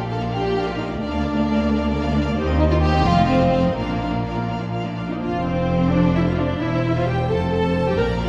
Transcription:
Already playing: double bass section A#1, cello section A#2
0.08 viola section D4 A#4, violin section A4 F5
0.20 viola section A#3 F4, violin section D5
0.31 viola section D4 A#4, violin section G4 F5
0.42 viola section A#3 F4, violin section D5
0.54 viola section D4 A#4, violin section F5
0.66 viola section A#3 F4, violin section F4 D5
0.77 viola section D4 A#4, violin section D#4 F5
0.89 viola section A#3 F4, violin section D5
1.00 double bass section D2, cello section D2, violin section D4 D5, viola section D4 A#4
1.11 viola section A#3 D5, violin section F5
1.23 viola section D4 A#4, violin section D5
1.34 viola section A#3 D5, violin section F5
1.45 viola section D4 A#4, violin section D5
1.57 viola section A#3 D5, violin section F5
1.68 viola section D4 A#4, violin section D5
1.79 viola section A#3 D5, violin section F5
1.90 viola section D4 A#4, violin section D5
2.01 viola section A#3 D5, violin section F5
2.14 viola section D4 A#4, violin section D5
2.24 viola section A#3 D5, violin section F5
2.36 double bass section D#2, cello section D#2, viola section D#4 G4, violin section C5
2.47 viola section C4 D#4, violin section D#5
2.58 violin section D#4 C5, viola section D#4 G4
2.69 viola section C4 D#4, violin section F4 D#5
2.81 viola section D#4 G4, violin section G4 C5
2.92 viola section C4 D#4, violin section D#5
3.04 double bass section F1, cello section F2, viola section C4 F4, violin section F4 F5
3.16 viola section A3 D#4, violin section D#5
3.27 violin section C4 F5, viola section C4 F4
3.40 viola section A3 D#4, violin section D#5
3.52 viola section C4 F4, violin section F5
3.64 viola section A3 D#4, violin section D#5
3.76 double bass section A#1, cello section A#2, violin section A#3 F5, viola section D4 F4
3.89 viola section A#3 D4, violin section D5
4.00 viola section D4 F4, violin section F5
4.13 viola section A#3 D4, violin section D5
4.24 viola section D4 F4, violin section F5
4.37 viola section A#3 D4, violin section D5
4.48 viola section D4 F4, violin section F5
4.60 viola section A#3 D4, violin section D5
4.72 viola section D4 F4, violin section F5
4.85 viola section A#3 D4, violin section D5
4.97 viola section D4 F4, violin section F5
5.09 viola section A#3 D4 D#4, violin section D5 D#5
5.21 double bass section F1, cello section F2, viola section F4, violin section C5 F5
5.45 viola section C4, violin section C5
5.92 viola section D4, violin section D5
6.15 viola section E4, violin section E5
6.27 viola section F4, violin section F5
6.38 viola section D4, violin section D5
6.60 double bass section E1, cello section E2, viola section E4, violin section C5 E5
6.96 viola section F4, violin section F5
7.06 viola section G4, violin section G5
7.28 double bass section F1, cello section F2, viola section A4, violin section C5 A5
7.51 viola section A4, violin section A5
7.86 viola section G4, violin section G5
7.96 double bass section A#1, cello section A#2, viola section A#4, violin section D5 A#5
8.20 viola section F4, violin section F5

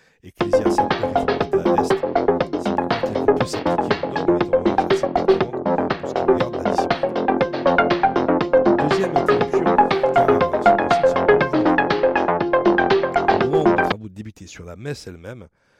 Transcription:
0.41 synth drone F2 F3, synth pluck F4, kick, closed hi-hat
0.53 analog synth bass F1, synth pluck C5
0.65 analog synth bass F1, synth pluck F4, closed hi-hat, low conga
0.78 analog synth bass F1, synth pluck G#5, closed hi-hat
0.90 synth pluck G4, kick, snare, closed hi-hat
1.03 analog synth bass F1, synth pluck C5
1.15 analog synth bass F1, synth pluck F5, closed hi-hat
1.28 analog synth bass F1, synth pluck G#4, snare
1.40 synth pluck G#4, kick, closed hi-hat
1.53 analog synth bass F1, synth pluck G4
1.65 analog synth bass F2, synth pluck F4, closed hi-hat, low conga
1.78 analog synth bass F1, synth pluck G#5
1.90 synth pluck G4, kick, snare, closed hi-hat
2.03 analog synth bass F1, synth pluck C5
2.15 analog synth bass F1, synth pluck F5, closed hi-hat
2.28 analog synth bass F2, synth pluck G#4
2.40 synth pluck C5, kick, closed hi-hat
2.53 analog synth bass F1, synth pluck D#4, closed hi-hat
2.65 analog synth bass F1, synth pluck F5, closed hi-hat, low conga
2.78 analog synth bass F1, synth pluck G#5
2.91 synth pluck F5, kick, snare, closed hi-hat
3.03 analog synth bass F1, synth pluck C5
3.15 analog synth bass F1, synth pluck C5, closed hi-hat
3.28 analog synth bass F1, synth pluck G#4
3.41 synth pluck C5, kick, closed hi-hat
3.53 analog synth bass F1, synth pluck D#4, snare
3.66 analog synth bass F2, synth pluck D#4, closed hi-hat
3.78 analog synth bass F1, synth pluck G#5
3.91 synth pluck G#4, kick, snare, closed hi-hat
4.03 analog synth bass F1, synth pluck C5
4.16 analog synth bass F1, synth pluck G#5, closed hi-hat
4.28 analog synth bass F2, synth pluck F4
4.41 synth pluck F4, kick, closed hi-hat
4.53 analog synth bass F1, synth pluck C5
4.66 analog synth bass F1, synth pluck F4, closed hi-hat, low conga
4.78 analog synth bass F1, synth pluck G5, closed hi-hat
4.90 synth pluck G4, kick, snare, closed hi-hat
5.03 analog synth bass F1, synth pluck C#5
5.16 analog synth bass F1, synth pluck F5, closed hi-hat
5.28 analog synth bass F1, synth pluck G4, snare
5.41 synth pluck G4, kick, closed hi-hat
5.53 analog synth bass F1, synth pluck G4
5.66 analog synth bass F2, synth pluck F4, closed hi-hat, low conga
5.78 analog synth bass F1, synth pluck G5
5.90 synth pluck G4, kick, snare, closed hi-hat
6.03 analog synth bass F1, synth pluck C#5
6.16 analog synth bass F1, synth pluck F5, closed hi-hat
6.28 analog synth bass F2, synth pluck G4
6.40 synth pluck C5, kick, closed hi-hat
6.53 analog synth bass F1, synth pluck D#4, closed hi-hat
6.66 analog synth bass F1, synth pluck F5, closed hi-hat, low conga
6.78 analog synth bass F1, synth pluck G5
6.91 synth pluck F5, kick, snare, closed hi-hat
7.03 analog synth bass F1, synth pluck C#5
7.15 analog synth bass F1, synth pluck C5, closed hi-hat
7.28 analog synth bass F1, synth pluck G4
7.41 synth pluck C5, kick, closed hi-hat
7.52 analog synth bass F1, synth pluck D#4, snare
7.66 analog synth bass F2, synth pluck C#5, closed hi-hat
7.78 analog synth bass F1, synth pluck F5
7.90 synth pluck F4, kick, snare, closed hi-hat
8.03 analog synth bass F1, synth pluck G5
8.15 analog synth bass F1, synth pluck F4, closed hi-hat
8.28 analog synth bass F2, synth pluck D#4
8.40 synth pluck F4, kick, closed hi-hat
8.53 analog synth bass F1, synth pluck C5
8.65 analog synth bass F1, synth pluck F4, closed hi-hat, low conga
8.78 analog synth bass F1, synth pluck G#5, closed hi-hat
8.90 synth pluck G4, kick, snare, closed hi-hat
9.03 analog synth bass F1, synth pluck C5
9.16 analog synth bass F1, synth pluck F5, closed hi-hat
9.28 analog synth bass F1, synth pluck G#4, snare
9.41 synth pluck G#4, kick, closed hi-hat
9.53 analog synth bass F1, synth pluck G4
9.66 analog synth bass F2, synth pluck F4, closed hi-hat, low conga
9.78 analog synth bass F1, synth pluck G#5
9.90 synth pluck G4, kick, snare, closed hi-hat
10.03 analog synth bass F1, synth pluck C5
10.16 analog synth bass F1, synth pluck F5, closed hi-hat
10.28 analog synth bass F2, synth pluck G#4
10.41 synth pluck C5, kick, closed hi-hat
10.53 analog synth bass F1, synth pluck D#4, closed hi-hat
10.65 analog synth bass F1, synth pluck F5, closed hi-hat, low conga
10.78 analog synth bass F1, synth pluck G#5
10.90 synth pluck F5, kick, snare, closed hi-hat
11.03 analog synth bass F1, synth pluck C5
11.16 analog synth bass F1, synth pluck C5, closed hi-hat
11.28 analog synth bass F1, synth pluck G#4
11.41 synth pluck C5, kick, closed hi-hat
11.53 analog synth bass F1, synth pluck D#4, snare
11.65 analog synth bass F2, synth pluck D#4, closed hi-hat
11.78 analog synth bass F1, synth pluck G#5
11.90 synth pluck G#4, kick, snare, closed hi-hat
12.03 analog synth bass F1, synth pluck C5
12.16 analog synth bass F1, synth pluck G#5, closed hi-hat
12.28 analog synth bass F2, synth pluck F4
12.40 synth pluck F4, kick, closed hi-hat
12.53 analog synth bass F1, synth pluck C5
12.65 analog synth bass F1, synth pluck F4, closed hi-hat, low conga
12.78 analog synth bass F1, synth pluck G5, closed hi-hat
12.90 synth pluck G4, kick, snare, closed hi-hat
13.03 analog synth bass F1, synth pluck C5
13.16 analog synth bass F1, synth pluck F5, closed hi-hat
13.28 analog synth bass F1, synth pluck G4, snare
13.41 synth pluck G4, kick, closed hi-hat
13.53 analog synth bass F1, synth pluck G4
13.66 analog synth bass F2, synth pluck F4, closed hi-hat, low conga
13.78 analog synth bass F1, synth pluck G5

